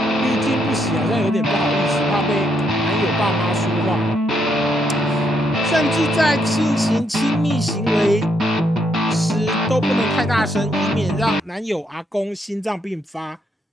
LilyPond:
\new Staff \with { instrumentName = "Overdriven electric guitar" } { \clef bass \time 4/4 \key a \minor \tempo 4 = 168 <a, e a c' e'>2.~ <a, e a c' e'>8 r8 | <d a d' f'>2.~ <d a d' f'>8 <a, e a c' e'>8~ | <a, e a c' e'>2.~ <a, e a c' e'>8 r8 | <d a d' f'>2.~ <d a d' f'>8 <a, e a c' e'>8~ |
<a, e a c' e'>2.~ <a, e a c' e'>8 r8 | <a, e a>8 <a, e>8 <a, e>8 <a, e>8 <a, e a>8 <a, e>8 <a, e>8 <a, e a>8 | <a, e>8 <a, e>8 <a, e a>8 <a, e>8 <a, e>8 <a, e a>8 <a, e>8 <g, d g>8 | <g, d g>8 <g, d>8 <g, d>8 <g, d>8 <g, d g>8 <g, d>8 <g, d>8 <g, d g>8 | }